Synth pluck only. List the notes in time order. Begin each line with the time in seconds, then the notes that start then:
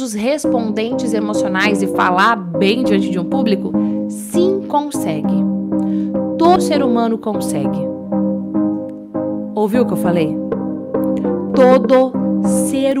0.44 G3 C4 D#4 C5
0.92 G3 C4 D#4 C5
1.34 G3 C4 D#4 C5
1.64 G3 D4 F4 B4
1.94 G3 D4 F4 B4
2.54 G3 C4 D#4 C5
2.84 G3 C4 D#4 C5
3.31 G3 C4 D#4 C5
3.74 G#3 C4 D#4 C5
4.34 G#3 C4 D#4 C5
4.94 G#3 C4 D#4 C5
5.24 G3 C4 D#4 C5
5.72 G3 C4 D#4 C5
6.14 G3 C4 D#4 C5
6.44 G3 D4 F4 B4
6.74 G3 D4 F4 B4
7.34 G3 C4 D#4 C5
7.64 G3 C4 D#4 C5
8.12 G3 C4 D#4 C5
8.54 G#3 C4 D#4 C5
9.14 G#3 C4 D#4 C5
9.74 G#3 C4 D#4 C5
10.04 G3 C4 D#4 C5
10.52 G3 C4 D#4 C5
10.94 G3 C4 D#4 C5
11.24 G3 D4 F4 B4
11.54 G3 D4 F4 B4
12.14 G3 C4 D#4 C5
12.44 G3 C4 D#4 C5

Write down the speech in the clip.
os respondentes emocionais e falar bem diante de um público? Sim, consegue. Todo ser humano consegue. Ouviu o que eu falei? Todo ser